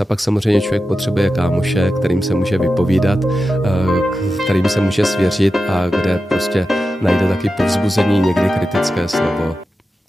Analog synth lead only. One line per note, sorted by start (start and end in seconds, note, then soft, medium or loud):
0.54 0.72 C5 loud
0.93 1.02 D#5 medium
1.18 1.27 C5 medium
1.44 1.53 D#5 medium
1.82 2.00 C5 medium
2.34 2.43 C5 medium
2.59 2.77 C5 loud
2.98 3.07 D#5 medium
3.23 3.33 C5 medium
3.49 3.58 D#5 medium
3.88 4.06 C5 medium
4.39 4.48 C5 medium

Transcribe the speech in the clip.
A pak samozřejmě člověk potřebuje kámoše, kterým se může vypovídat, eh, kterým se může svěřit a kde prostě najde taky povzbuzení, někdy kritické slovo.